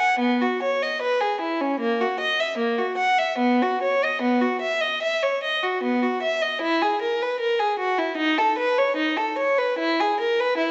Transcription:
0.00 F#5
0.19 B3
0.42 F#4
0.63 C#5
0.82 D#5
1.02 B4
1.21 G#4
1.41 E4
1.61 C#4
1.80 A#3
2.01 F#4
2.20 D#5
2.40 E5
2.58 A#3
2.78 F#4
2.98 F#5
3.19 E5
3.38 B3
3.62 F#4
3.82 C#5
4.03 D#5
4.22 B3
4.41 F#4
4.61 E5
4.81 D#5
5.02 E5
5.22 C#5
5.43 D#5
5.63 F#4
5.83 B3
6.03 F#4
6.22 E5
6.42 D#5
6.61 E4
6.82 G#4
7.02 A#4
7.22 B4
7.40 A#4
7.59 G#4
7.79 F#4
7.98 E4
8.17 D#4
8.38 A4
8.58 B4
8.78 C#5
8.97 D#4
9.17 A4
9.38 C#5
9.58 B4
9.79 E4
10.00 G#4
10.20 A#4
10.40 B4
10.58 E4

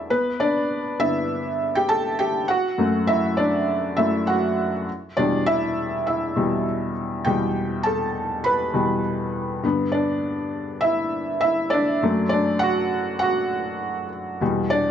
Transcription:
Already playing: D4 E4 D5 E5
0.10 B3 B4
0.40 D4 D5
0.99 G2 D3 B3 E4 E5
1.75 G4 G5
1.89 A4 A5
2.19 G4 G5
2.48 F#4 F#5
2.78 F#2 F#3 A3
3.07 E4 E5
3.37 D4 D5
3.97 F#2 F#3 A3 E4 E5
4.27 F#4 F#5
5.17 E2 B2 G3 D4 D5
5.46 E4 E5
6.07 E4 E5
6.36 E2 B2 G3
7.25 E2 B2 G3 G4 G5
7.83 A4 A5
8.44 B4 B5
8.73 E2 B2 G3
9.63 G2 D3 B3
9.92 D4 D5
10.81 E4 E5
11.41 E4 E5
11.70 D4 D5
12.03 F#2 F#3 A3
12.29 D4 D5
12.59 F#4 F#5
13.19 F#4 F#5
14.41 E2 B2 G3
14.70 D4 D5

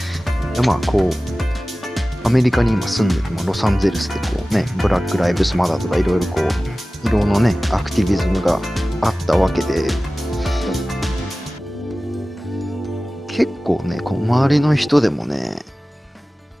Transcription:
0.00 F2
0.14 closed hi-hat, tambourine, high conga, shaker
0.26 D2 C4 D4 F4 C5 E5, kick, closed hi-hat, tambourine, shaker
0.42 closed hi-hat, tambourine, high conga, low conga
0.55 open hi-hat, tambourine, shaker
0.70 D2 C4 E4 F4, closed hi-hat, tambourine, shaker
0.83 kick, snare, closed hi-hat, tambourine, shaker
0.98 muted clean electric guitar stroke, closed hi-hat, tambourine, high conga
1.11 C4 F4 A4 E5, muted clean electric guitar stroke, open hi-hat, tambourine, shaker
1.27 closed hi-hat, tambourine, low conga, shaker
1.40 D4 F4 C5, kick, closed hi-hat, tambourine, shaker
1.55 C4 E4 F4, snare, closed hi-hat, tambourine
1.68 open hi-hat, tambourine, shaker
1.83 C4 D4 E4 F4 A4, closed hi-hat, tambourine, shaker
1.96 F5, kick, snare, closed hi-hat, tambourine, shaker
2.11 C4 E4 F4 C5, closed hi-hat, tambourine, high conga
2.24 C2 C5, muted clean electric guitar stroke, open hi-hat, tambourine, shaker
2.40 closed hi-hat, tambourine, high conga, shaker
2.52 G2 B3 F4 G4 A4 B4, kick, closed hi-hat, tambourine, shaker
2.68 closed hi-hat, tambourine, high conga, low conga
2.82 open hi-hat, tambourine, shaker
2.96 G2 B3 D4 F4 G4, closed hi-hat, tambourine, shaker
3.10 kick, snare, closed hi-hat, tambourine, shaker
3.25 muted clean electric guitar stroke, closed hi-hat, tambourine, high conga
3.37 B3 D4 F4 A4, muted clean electric guitar stroke, open hi-hat, tambourine, shaker
3.53 closed hi-hat, tambourine, low conga, shaker
3.66 F4 G4 B4, kick, closed hi-hat, tambourine, shaker
3.81 B3 D4 F4 A4, snare, closed hi-hat, tambourine
3.94 D2, open hi-hat, tambourine, shaker
4.10 F4 G4 B4, closed hi-hat, tambourine, shaker
4.23 B3 D4 F4 A4, kick, snare, closed hi-hat, tambourine, shaker
4.38 closed hi-hat, tambourine, high conga
4.50 B2, muted clean electric guitar stroke, open hi-hat, tambourine, shaker
4.66 closed hi-hat, tambourine, high conga, shaker
4.79 G2 B3 D4 F4 G4 A4 B4, kick, closed hi-hat, tambourine, shaker
4.94 closed hi-hat, tambourine, high conga, low conga
5.07 open hi-hat, tambourine, shaker
5.23 G2 B3 D4 F4 G4, closed hi-hat, tambourine, shaker
5.36 kick, snare, closed hi-hat, tambourine, shaker
5.52 muted clean electric guitar stroke, closed hi-hat, tambourine, high conga
5.64 B3 D4 F4 A4, muted clean electric guitar stroke, open hi-hat, tambourine, shaker
5.79 closed hi-hat, tambourine, low conga, shaker
5.93 F4 G4 B4, kick, closed hi-hat, tambourine, shaker
6.08 B3 D4 F4 A4, snare, closed hi-hat, tambourine
6.21 F2, open hi-hat, tambourine, shaker
6.36 F2 F4 G4 B4, closed hi-hat, tambourine, shaker
6.49 B3 D4 F4 A4, kick, snare, closed hi-hat, tambourine, shaker
6.65 B2, closed hi-hat, tambourine, high conga
6.78 muted clean electric guitar stroke, open hi-hat, tambourine, shaker
6.93 closed hi-hat, tambourine, high conga, shaker
7.06 D2 C4 D4 F4 A4 C5 E5, kick, closed hi-hat, tambourine, shaker
7.21 closed hi-hat, tambourine, high conga, low conga
7.34 open hi-hat, tambourine, shaker
7.49 D2 C4 E4 F4 G4, closed hi-hat, tambourine, shaker
7.63 kick, snare, closed hi-hat, tambourine, shaker
7.78 muted clean electric guitar stroke, closed hi-hat, tambourine, high conga
7.90 C4 F4 A4 E5, muted clean electric guitar stroke, open hi-hat, tambourine, shaker
8.06 closed hi-hat, tambourine, low conga, shaker
8.19 D4 F4 C5, kick, closed hi-hat, tambourine, shaker
8.34 C4 E4 F4 A4, snare, closed hi-hat, tambourine
8.48 A1, open hi-hat, tambourine, shaker
8.63 D4 F4 C5, closed hi-hat, tambourine, shaker
8.76 C4 E4 F4 A4, kick, snare, closed hi-hat, tambourine, shaker
8.92 closed hi-hat, tambourine, high conga
9.04 F2, muted clean electric guitar stroke, open hi-hat, tambourine, shaker
9.20 closed hi-hat, tambourine, high conga, shaker
9.32 D2 C4 D4 F4 A4 D5 E5, kick, closed hi-hat, tambourine, shaker
9.48 closed hi-hat, tambourine, high conga, low conga
9.61 open hi-hat, tambourine, shaker
9.76 D2 C4 E4 F4 G4, closed hi-hat, tambourine, shaker
9.89 kick, snare, closed hi-hat, tambourine, shaker
10.04 muted clean electric guitar stroke, closed hi-hat, tambourine, high conga
10.17 C4 F4 A4 E5, muted clean electric guitar stroke, open hi-hat, tambourine, shaker
10.33 kick, closed hi-hat, tambourine, low conga, shaker
10.45 D4 F4 D5, kick, closed hi-hat, tambourine, shaker
10.61 C4 E4 F4 A4, snare, closed hi-hat, tambourine
10.74 C2, open hi-hat, tambourine, shaker
10.89 C2 D4 F4 C5, closed hi-hat, tambourine, shaker
11.02 C4 E4 F4 A4, kick, snare, closed hi-hat, tambourine, shaker
11.17 G2, closed hi-hat, tambourine, high conga
11.30 muted clean electric guitar stroke, open hi-hat, tambourine, shaker
11.46 closed hi-hat, tambourine, high conga, shaker
11.58 G2 B3 D4 F4 A4 B4 G5
11.88 shaker
12.03 G2 B3 D4 F4 G4
12.44 G2 B3 D4 F4 A4, shaker
12.60 shaker
12.73 shaker
12.87 G2 B3 D4 F4 A4
13.01 shaker
13.16 shaker
13.28 G2 B3 D4 F4 A4
13.58 shaker
13.73 shaker
13.85 G2 B3 D4 F4 A4, shaker
14.15 shaker
14.29 G2 B3 D4 F4 G4, shaker
14.43 shaker
14.70 G2 B3 D4 F4 A4, shaker

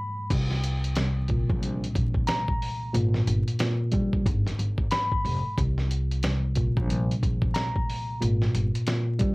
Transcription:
Already playing: G#2 B5
0.30 C2, kick, closed hi-hat, crash
0.51 snare
0.64 closed hi-hat
0.84 closed hi-hat
0.95 C2, snare, closed hi-hat
1.28 A#2, kick, closed hi-hat
1.49 A#1, kick
1.61 C2, closed hi-hat
1.84 closed hi-hat
1.95 A#1, kick, closed hi-hat
2.14 kick
2.27 A#5, snare, closed hi-hat
2.48 kick
2.62 open hi-hat
2.93 G#1 A#2, closed hi-hat
3.14 snare
3.27 G1, closed hi-hat
3.48 closed hi-hat
3.59 A#2, snare, closed hi-hat
3.92 A#1 G3, kick, closed hi-hat
4.13 kick
4.26 G1 G#2, kick, closed hi-hat
4.47 snare, closed hi-hat
4.59 G1, closed hi-hat
4.78 kick
4.91 B5, snare, closed hi-hat
5.12 kick
5.25 F1, open hi-hat
5.58 C2, kick, closed hi-hat
5.78 snare
5.91 closed hi-hat
6.12 closed hi-hat
6.23 C2, snare, closed hi-hat
6.56 A#2, kick, closed hi-hat
6.77 A#1, kick
6.88 C2, closed hi-hat
7.11 closed hi-hat
7.23 A#1, kick, closed hi-hat
7.42 kick
7.54 A#5, snare, closed hi-hat
7.76 kick
7.89 open hi-hat
8.20 G#1 A#2, closed hi-hat
8.42 snare
8.54 G1, closed hi-hat
8.75 closed hi-hat
8.87 A#2, snare, closed hi-hat
9.19 A#1 G3, kick, closed hi-hat

